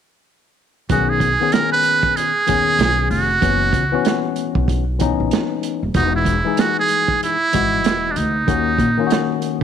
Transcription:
0.89 upright bass B1, tine electric piano D#3 B3 C#4 G#4, muted trumpet F#4, kick, closed hi-hat
1.10 muted trumpet G#4
1.20 kick, closed hi-hat
1.40 tine electric piano D#3 B3 C#4 G#4
1.52 muted trumpet A#4, snare, closed hi-hat
1.72 muted trumpet B4
1.83 closed hi-hat
2.03 kick
2.17 muted trumpet G#4, closed hi-hat
2.47 upright bass D#2, tine electric piano D#3 B3 C#4 G#4, kick, closed hi-hat
2.79 upright bass B1, snare, closed hi-hat
3.10 upright bass F1, muted trumpet F#4, open hi-hat
3.41 upright bass F#1, tine electric piano E3 B3 C#4 F#4, kick, closed hi-hat
3.73 upright bass C#2, kick, closed hi-hat
3.92 tine electric piano E3 B3 C#4 F#4
4.05 snare, closed hi-hat
4.36 closed hi-hat
4.55 upright bass B1, kick
4.68 kick, closed hi-hat
4.99 tine electric piano E3 B3 C#4 D#4, kick, closed hi-hat
5.20 upright bass A#1
5.31 snare, closed hi-hat
5.63 closed hi-hat
5.83 upright bass D#1
5.94 upright bass E1, tine electric piano E3 G#3 D#4 F#4, muted trumpet D#4, kick, closed hi-hat
6.16 muted trumpet E4
6.25 kick, closed hi-hat
6.44 tine electric piano E3 G#3 D#4 G#4
6.57 muted trumpet F#4, snare, closed hi-hat
6.80 muted trumpet G#4
6.88 closed hi-hat
7.08 kick
7.23 muted trumpet E4, closed hi-hat
7.52 upright bass G#1, tine electric piano E3 G#3 F#4 D#5, kick, closed hi-hat
7.84 upright bass E1, snare, closed hi-hat
8.12 muted trumpet D4
8.16 upright bass D2, muted trumpet D#4, closed hi-hat
8.47 upright bass D#2, tine electric piano D#3 A#3 C#4 F#4, kick, closed hi-hat
8.78 upright bass A#2, kick, closed hi-hat
8.97 tine electric piano D#3 A#3 C#4 F4
9.07 tine electric piano F#4, closed hi-hat
9.12 snare
9.42 closed hi-hat

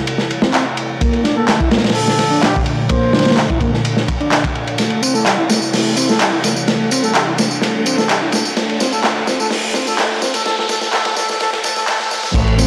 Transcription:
Already playing: analog synth pad C3 E3 G3 A3 E4, riser
0.07 ride
0.18 snare
0.31 ride
0.42 transistor combo organ C4, snare
0.53 transistor combo organ C4, clap, ride
0.77 ride
1.01 analog synth pad A#2 D3 F3 D4, transistor combo organ A#3, kick, ride
1.13 ride
1.24 transistor combo organ D4, snare, ride
1.36 transistor combo organ A#3, muted trumpet A4
1.48 transistor combo organ A3, muted trumpet A4, snare, clap, ride
1.60 transistor combo organ E4, kick
1.71 transistor combo organ A#3, snare, ride
1.78 snare, ride
1.84 snare, ride
1.90 snare, ride
1.95 muted trumpet A4, open hi-hat
2.08 snare
2.19 snare, ride
2.31 transistor combo organ D4
2.42 transistor combo organ D4, muted trumpet G4, snare, clap, ride
2.56 kick
2.66 ride
2.89 transistor combo organ A#3, muted trumpet C5, kick, ride
3.13 transistor combo organ D4, snare, ride
3.19 snare, ride
3.25 transistor combo organ A#3, snare, ride
3.31 snare, ride
3.37 transistor combo organ A3, snare, clap, ride
3.50 transistor combo organ E4, kick
3.61 transistor combo organ A#3, kick, ride
3.74 snare
3.85 ride
3.97 snare
4.08 kick, ride
4.20 transistor combo organ D4, ride
4.31 transistor combo organ D4, snare, clap, ride
4.44 kick, ride
4.55 ride
4.67 ride
4.78 analog synth pad C3 E3 G3 E4, transistor combo organ A3, snare, ride, tambourine
4.90 ride
5.03 transistor combo organ C4, ride, tambourine
5.14 transistor combo organ A3, muted trumpet A4, tambourine
5.26 transistor combo organ G3, muted trumpet A4, clap, ride, tambourine
5.38 transistor combo organ E4
5.49 transistor combo organ A3, snare, ride, tambourine
5.62 tambourine
5.73 transistor combo organ A3, snare, open hi-hat, tambourine
5.97 transistor combo organ C4, ride, tambourine
6.09 transistor combo organ A3, muted trumpet A4, snare, tambourine
6.19 transistor combo organ G3, muted trumpet A4, clap, ride, tambourine
6.33 transistor combo organ E4
6.44 transistor combo organ A3, snare, ride, tambourine
6.56 tambourine
6.68 transistor combo organ A3, analog synth pad D4, snare, ride, tambourine
6.91 transistor combo organ C4, ride, tambourine
7.04 transistor combo organ A3, muted trumpet A4, tambourine
7.15 transistor combo organ G3, muted trumpet A4, clap, ride, tambourine
7.27 transistor combo organ E4
7.38 transistor combo organ A3, snare, ride, tambourine
7.51 tambourine
7.62 transistor combo organ A3, snare, ride, tambourine
7.86 transistor combo organ C4, ride, tambourine
7.98 transistor combo organ A3, muted trumpet A4, snare, tambourine
8.09 transistor combo organ G3, muted trumpet A4, clap, ride, tambourine
8.22 transistor combo organ E4
8.32 transistor combo organ A3, snare, ride, tambourine
8.45 tambourine
8.57 analog synth pad A#2 D3 F3 A3, transistor combo organ A3, snare, ride, tambourine
8.70 ride
8.80 transistor combo organ C4, snare, ride, tambourine
8.93 transistor combo organ A3, muted trumpet A4, tambourine
9.04 transistor combo organ A3, snare, clap, ride, tambourine
9.27 transistor combo organ C4, snare, ride, tambourine
9.40 transistor combo organ A3, muted trumpet A4, tambourine
9.50 transistor combo organ A3, snare, open hi-hat, tambourine
9.74 transistor combo organ C4, snare, ride, tambourine
9.87 transistor combo organ A3, muted trumpet A4, tambourine
9.98 transistor combo organ A3, snare, clap, ride, tambourine
10.22 transistor combo organ C4, snare, tambourine
10.34 transistor combo organ A3, muted trumpet A4, ride, tambourine
10.45 analog synth pad G3, transistor combo organ A3, muted trumpet A4, snare, tambourine
10.58 muted trumpet A4, snare
10.69 transistor combo organ A3, muted trumpet A4, snare, ride, tambourine
10.81 muted trumpet A4, snare, tambourine
10.92 transistor combo organ A3, muted trumpet A4, snare, clap, tambourine
11.05 muted trumpet A4, snare, ride
11.16 transistor combo organ A3, muted trumpet A4, snare, tambourine
11.29 muted trumpet A4, snare, tambourine
11.40 transistor combo organ A3, muted trumpet A4, snare, ride, tambourine, swell
11.53 muted trumpet A4, snare, ride
11.64 transistor combo organ A3, muted trumpet A4, snare, ride, tambourine
11.76 muted trumpet A4, snare, tambourine
11.87 transistor combo organ A3, muted trumpet A4, snare, clap, ride, tambourine
12.00 muted trumpet A4, snare, ride
12.11 transistor combo organ A3, muted trumpet A4, snare, tambourine
12.23 muted trumpet A4, snare, ride, tambourine
12.34 picked electric bass A1, transistor combo organ A3, kick, crash, ride, tambourine
12.48 ride
12.58 transistor combo organ C4, snare, ride, tambourine

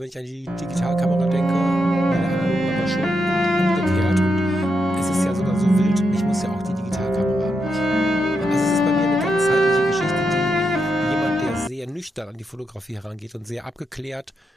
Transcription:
0.47 harp A#1
0.75 harp F3
1.03 harp G3
1.30 harp A#3, cello C#4
1.56 harp G3
1.84 harp F3
2.12 harp G#1, cello C4
2.43 harp F#3
2.74 harp G#3
3.03 harp A#3, cello F4
3.33 harp G#3
3.58 harp F#3
3.83 harp F#2, cello D#4
4.10 harp F#3
4.37 harp G#3
4.62 harp A#3, cello C#4
4.90 harp G#3
5.14 harp F#3
5.38 harp C#3, cello G#3
5.65 harp F#3
5.91 harp G#3
6.15 harp A#3
6.40 harp G#3
6.65 harp F#3
6.91 harp C2
7.16 harp G3
7.42 harp A3
7.65 harp C4, cello D#4
7.91 harp A3
8.16 harp G3
8.41 harp A#1, cello D4
8.68 harp G#3
8.96 harp A#3
9.24 harp C4, cello G4
9.51 harp A#3
9.76 harp G#3
10.00 harp G#1, cello F4
10.26 harp G#3
10.51 harp A#3
10.75 harp C4, cello D#4
11.00 harp A#3
11.26 harp G#3
11.49 harp D#2, cello A#3

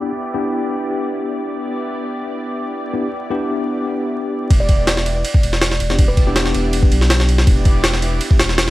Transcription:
Already playing: tine electric piano B3 D4 E4 G4, analog synth pad B3 E4 G4 D5
0.34 tine electric piano B3 D4 E4 G4
1.54 analog synth pad B3 E4 G4 D5
2.94 tine electric piano B3 D4 E4 G4
3.30 tine electric piano B3 D4 E4 G4
4.50 sub bass E1, analog synth pad B3 E4 G4 D5, kick, ride
4.60 kalimba D5
4.69 kick, ride
4.87 kalimba D5, snare, ride
4.97 snare
5.06 analog synth pad B3 E4 G4 D5, ride
5.25 ride
5.34 kick
5.43 sub bass E1, ride
5.53 snare
5.61 snare, ride
5.71 snare
5.80 sub bass E1, ride
5.90 tine electric piano B3 D4 E4 G4, snare
5.99 analog synth pad B3 E4 G4 D5, kick, ride
6.08 kalimba B4
6.17 kick, ride
6.27 tine electric piano B3 D4 E4 G4
6.36 snare, ride
6.46 snare
6.54 sub bass E1, analog synth pad B3 E4 G4 D5, ride
6.73 ride
6.83 kick
6.92 sub bass B1, ride
7.01 snare
7.10 snare, ride
7.20 snare
7.29 ride
7.38 snare
7.47 sub bass E1, analog synth pad B3 E4 G4 D5, kick, ride
7.65 kick, ride
7.84 snare, ride
7.94 snare
8.02 analog synth pad B3 E4 G4 D5, ride
8.21 ride
8.31 kick
8.40 sub bass E1, snare, ride
8.49 snare
8.58 snare, ride

